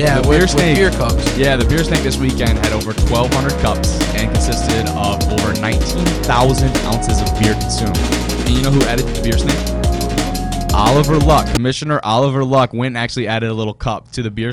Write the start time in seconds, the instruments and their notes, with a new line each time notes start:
Already playing: detuned saw bass F1, analog synth pad F#3 G#3 C#4 D#4, tine electric piano F#3 C#4 F4 G#4
0.07 vibraphone D#5, closed hi-hat, tambourine
0.15 snare
0.21 detuned saw bass A#1, tine electric piano G#3 C#4 F4, vibraphone F5, kick, closed hi-hat
0.26 tine electric piano A#4
0.32 snare, tambourine
0.41 closed hi-hat, tambourine
0.49 snare, closed hi-hat
0.58 snare, closed hi-hat
0.67 tambourine
0.75 vibraphone D#5, snare, closed hi-hat, tambourine
0.84 snare
0.92 vibraphone C#5, closed hi-hat
1.01 closed hi-hat, tambourine
1.07 detuned saw bass F1, tine electric piano G#3 C#4 F4, kick, closed hi-hat, tambourine
1.12 tine electric piano A#4
1.18 snare
1.26 vibraphone B4, snare, closed hi-hat
1.35 snare, tambourine
1.43 vibraphone A#4, closed hi-hat, tambourine
1.60 tine electric piano G#3 C#4 F4 A#4, kick, closed hi-hat
1.69 snare, closed hi-hat, tambourine
1.77 closed hi-hat, tambourine
1.86 detuned saw bass C#2, snare, closed hi-hat
1.94 snare, closed hi-hat
2.04 tambourine
2.12 closed hi-hat, open hi-hat, tambourine
2.29 snare, closed hi-hat
2.38 closed hi-hat, tambourine
2.45 tine electric piano G#3 C#4 F4 C#5, kick, closed hi-hat, tambourine
2.54 tine electric piano G#3 C#4 F4 A#4, snare
2.64 snare, closed hi-hat
2.72 snare, tambourine
2.80 analog synth pad F3 B3 D#4, closed hi-hat, tambourine
2.89 snare
2.96 detuned saw bass C#2, tine electric piano F3 C#4 D#4, kick, closed hi-hat
3.00 tine electric piano B4
3.07 snare, tambourine
3.15 closed hi-hat, tambourine
3.23 snare, closed hi-hat
3.32 vibraphone B4, snare, closed hi-hat
3.39 vibraphone C#5, tambourine
3.46 vibraphone B4, snare, closed hi-hat, tambourine
3.57 snare
3.66 vibraphone C#5, closed hi-hat
3.75 closed hi-hat, tambourine
3.81 detuned saw bass G#1, tine electric piano F3 C#4 D#4, kick, closed hi-hat, open hi-hat, tambourine
3.86 tine electric piano B4
3.92 snare
4.01 snare, closed hi-hat
4.09 snare, tambourine
4.18 closed hi-hat, tambourine
4.34 tine electric piano F3 C#4 D#4 B4, vibraphone F5, kick, closed hi-hat
4.43 snare, tambourine
4.52 closed hi-hat, tambourine
4.61 detuned saw bass D#2, snare, closed hi-hat
4.69 vibraphone F#5, snare, closed hi-hat
4.78 tambourine
4.86 closed hi-hat, open hi-hat, tambourine
5.04 vibraphone F5, snare, closed hi-hat
5.12 closed hi-hat, tambourine
5.20 tine electric piano F3 C#4 D#4 B4, kick, closed hi-hat, tambourine
5.29 snare
5.37 tine electric piano F#3 B3 D#4 G#4, vibraphone C#5, snare, closed hi-hat
5.47 snare, tambourine
5.55 analog synth pad F#4 A#5, closed hi-hat, tambourine
5.63 snare
5.70 detuned saw bass G#1, tine electric piano F#3 B3 D#4, vibraphone B4, kick, closed hi-hat
5.75 tine electric piano G#4
5.81 snare, tambourine
5.89 closed hi-hat, tambourine
5.98 snare, closed hi-hat
6.06 snare, closed hi-hat
6.15 tambourine
6.23 vibraphone D#5, snare, closed hi-hat, tambourine
6.33 snare
6.41 vibraphone F5, closed hi-hat
6.49 closed hi-hat, tambourine
6.55 detuned saw bass D#1, tine electric piano F#3 B3 D#4, kick, closed hi-hat, open hi-hat, tambourine
6.60 tine electric piano G#4
6.66 snare
6.75 vibraphone D#5, snare, closed hi-hat
6.84 snare, tambourine
6.92 vibraphone F#5, closed hi-hat, tambourine
7.08 tine electric piano F#3 B3 D#4 G#4, kick, closed hi-hat
7.17 snare, closed hi-hat, tambourine
7.26 kick, closed hi-hat, tambourine
7.35 detuned saw bass A#1, snare, closed hi-hat
7.43 snare, closed hi-hat
7.52 tambourine
7.61 closed hi-hat, open hi-hat, tambourine
7.78 snare, closed hi-hat
7.86 closed hi-hat, tambourine
7.94 tine electric piano F#3 B3 D#4 G#4, kick, snare, closed hi-hat, tambourine
7.99 snare, closed hi-hat
8.04 snare, closed hi-hat
8.11 tine electric piano F#3 B3 D#4 G#4, snare, closed hi-hat
8.21 snare, tambourine
8.29 snare, closed hi-hat, tambourine
8.38 snare, closed hi-hat
8.44 detuned saw bass D#1, tine electric piano F#3 C#4 F4, analog synth pad F#3 G#3 C#4 G#4, kick, closed hi-hat, crash
8.49 tine electric piano G#4
8.55 snare, tambourine
8.64 closed hi-hat, tambourine
8.72 snare, closed hi-hat
8.81 vibraphone A#4, snare, closed hi-hat
8.89 tambourine
8.98 snare, closed hi-hat, tambourine
9.06 snare
9.15 vibraphone C#5, closed hi-hat
9.24 closed hi-hat, tambourine
9.30 detuned saw bass A#1, tine electric piano F#3 C#4 F4, kick, closed hi-hat, open hi-hat, tambourine
9.35 tine electric piano G#4
9.41 snare
9.49 vibraphone D#5, snare, closed hi-hat
9.58 snare, tambourine
9.67 vibraphone D#5, closed hi-hat, tambourine
9.82 tine electric piano F#3 C#4 F4 G#4, vibraphone F5, kick, closed hi-hat
9.92 snare, tambourine
10.01 closed hi-hat, tambourine
10.09 detuned saw bass F1, snare, closed hi-hat
10.18 vibraphone F#5, snare, closed hi-hat
10.26 tambourine
10.34 closed hi-hat, open hi-hat, tambourine
10.52 vibraphone F5, snare, closed hi-hat
10.61 closed hi-hat, tambourine
10.68 tine electric piano F#3 C#4 F4 G#4, vibraphone D#5, kick, closed hi-hat, tambourine
10.78 snare
10.85 tine electric piano F#3 C#4 F4 G#4, vibraphone C#5, snare, closed hi-hat
10.95 snare, tambourine
11.04 closed hi-hat, tambourine
11.12 snare
11.18 detuned saw bass A#1, tine electric piano G#3 C#4 F4, vibraphone F5, kick, closed hi-hat
11.23 tine electric piano A#4
11.29 snare, tambourine
11.38 closed hi-hat, tambourine
11.47 snare, closed hi-hat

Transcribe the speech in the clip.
yeah, the with, beer with snake. beer cups. Yeah, the beer snake this weekend had over 1,200 cups and consisted of over 19,000 ounces of beer consumed. And you know who added to the beer snake? Albert Luck. Oliver Luck, Commissioner Oliver Luck, went and actually added a little cup to the beer